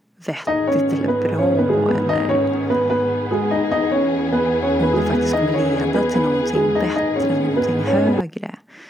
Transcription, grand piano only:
0.47 D#4 D#5
0.67 C#4 C#5
1.08 B3 B4
1.39 C#4 C#5
1.59 B3 B4
1.69 G#3 G#4
1.89 B3 B4
2.09 D#4 D#5
2.29 C#4 C#5
2.70 B3 B4
2.90 B3 B4
3.31 G#3 G#4
3.51 D#4 D#5
3.72 D#4 D#5
3.91 C#4 C#5
4.32 B3 B4
4.63 C#4 C#5
4.83 B3 B4
4.93 G#3 G#4
5.13 B3 B4
5.33 D#4 D#5
5.54 C#4 C#5
5.94 B3 B4
6.14 B3 B4
6.55 G#3 G#4
6.75 D#4 D#5
6.96 D#4 D#5
7.16 C#4 C#5
7.56 B3 B4
7.87 C#4 C#5
8.07 B3 B4
8.18 G#4

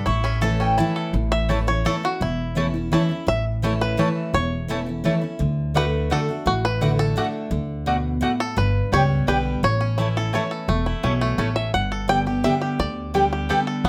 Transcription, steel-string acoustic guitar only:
0.07 A2
0.41 E3 A3 C#4 E4
0.78 E3 A3 C#4 E4
1.14 A2
1.49 E3 A3 C#4 E4
1.67 C#4 E4
1.85 E3 A3 C#4 E4
2.03 C#4 E4
2.21 E2
2.55 E3 A3 C#4 E4
2.74 C#4 E4
2.92 E3 A3 C#4 E4
3.09 C#4 E4
3.27 A2
3.62 E3 A3 C#4 E4
3.97 E3 A3 C#4 E4
4.34 E2
4.68 E3 A3 C#4 E4
4.86 C#4 E4
5.04 E3 A3 C#4 E4
5.21 C#4 E4
5.39 D3
5.74 D3 A3 D4 F#4
6.10 D3 A3 D4 F#4
6.29 D4 F#4
6.46 A2
6.81 D3 A3 D4 F#4
7.16 D3 A3 D4 F#4
7.51 D3
7.86 B2
8.21 A2
8.56 G2
8.93 G3 B3 G4
9.28 D3 G3 B3 G4
9.63 A2
9.98 E3 A3 C#4 E4
10.16 C#4 E4
10.34 E3 A3 C#4 E4
10.68 E2
11.03 B2
11.38 A2
11.75 G2
12.08 D3 G3 B3 G4
12.26 B3 G4
12.44 D3 G3 B3 G4
12.79 D3
13.14 D3 G3 B3 G4
13.49 D3 G3 B3 G4
13.85 G2

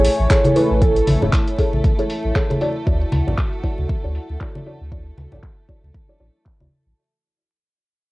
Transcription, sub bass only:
0.19 A1
0.71 A1
1.07 A1
1.22 E1
1.73 A1
2.25 A1
2.87 D2
3.12 D2
3.27 A1
3.78 D2
4.04 D2
4.30 D2
4.81 D2
5.18 D2
5.32 A1
5.83 D2
6.20 A1
6.60 D2
6.86 A1

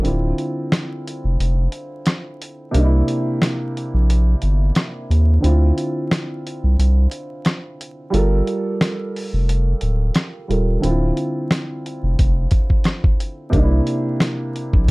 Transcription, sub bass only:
0.05 D1
1.24 F1
1.39 F1
2.74 C2
3.94 A#1
4.43 G1
5.10 D#2
5.44 D2
6.64 C2
6.79 C2
8.13 G1
9.33 F1
9.82 D1
10.49 D#1
10.83 D1
12.03 F1
12.19 F1
13.53 C2
14.73 A#1

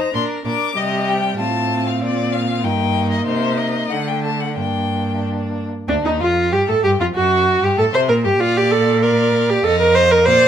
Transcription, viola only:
Already playing: D#4
0.14 D4
0.45 D4
0.76 G3
1.39 C4
2.64 A#3
3.91 A3
4.56 A#3
5.88 D4
6.05 D#4
6.20 F4
6.52 G4
6.69 A4
6.84 G4
7.00 F4
7.15 F#4
7.64 G4
7.78 A4
7.94 C5
8.08 A#4
8.26 G4
8.40 F4
8.57 G4
8.71 A4
9.02 A#4
9.50 G4
9.64 A4
9.80 A#4
9.95 C5
10.11 A#4
10.25 C5

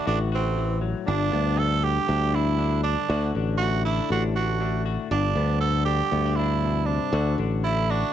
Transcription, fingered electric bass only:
0.07 A1
1.08 G1
1.33 D2
2.09 D2
3.10 D2
3.35 A1
4.10 A1
5.11 G1
5.35 D2
6.12 D2
7.13 D2
7.38 A1

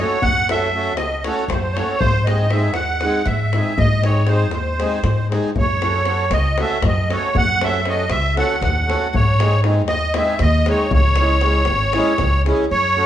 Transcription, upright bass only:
0.22 F#2
0.97 C#2
1.48 F#2
2.01 G#2
2.75 D#2
3.26 G#2
3.78 G#2
4.52 D#2
5.03 G#2
5.55 F#2
6.30 C#2
6.82 F#2
7.35 F#2
8.09 C#2
8.61 D#2
9.13 G#2
9.87 D#2
10.40 D#2
10.91 C#2
11.67 G#1
12.19 C#2
12.71 F#2

